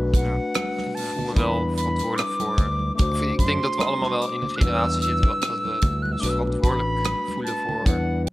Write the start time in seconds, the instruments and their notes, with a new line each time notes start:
Already playing: fingered electric bass B1, tine electric piano A3 D4 F#4 B4
0.14 flute F#5, kick, closed hi-hat
0.54 cross-stick, closed hi-hat, high conga
0.78 cross-stick, high conga
0.95 flute A5, open hi-hat
1.19 low conga
1.33 fingered electric bass E2, tine electric piano G3 D4, flute B5, kick
1.37 tine electric piano E4 B4, closed hi-hat, low conga
1.77 flute B5, closed hi-hat
1.99 closed hi-hat
2.16 flute D6, cross-stick, closed hi-hat
2.40 closed hi-hat, high conga
2.58 fingered electric bass D2, kick, closed hi-hat, low conga
2.79 high conga
2.95 tine electric piano A3 D4, flute D6, closed hi-hat, muted conga
2.99 fingered electric bass D2, tine electric piano F#4 C5, kick
3.38 fingered electric bass F#2, flute C6, kick, closed hi-hat
3.79 cross-stick, closed hi-hat, muted conga, high conga
4.01 cross-stick, high conga
4.20 flute D6, closed hi-hat
4.42 low conga
4.56 tine electric piano G3, flute E6 F#6
4.60 fingered electric bass E2, tine electric piano D4 E4, kick, closed hi-hat, low conga
4.65 tine electric piano B4
4.84 muted conga
5.01 flute E6, closed hi-hat
5.23 kick
5.41 cross-stick, closed hi-hat, muted conga
5.65 muted conga, high conga
5.81 fingered electric bass D2, kick, closed hi-hat, low conga
6.02 flute F#6, high conga
6.12 flute E6
6.19 tine electric piano A3 D4, flute D6, closed hi-hat
6.23 fingered electric bass B1, tine electric piano F#4 B4, muted conga
6.29 flute E6
6.47 muted conga
6.62 fingered electric bass A1, flute B5, kick, closed hi-hat
7.04 cross-stick, closed hi-hat, muted conga, high conga
7.28 muted conga, high conga
7.44 flute A5, closed hi-hat
7.69 low conga
7.82 tine electric piano G3 D4, flute F#5, kick, muted conga, low conga
7.87 fingered electric bass E2, tine electric piano E4 B4, closed hi-hat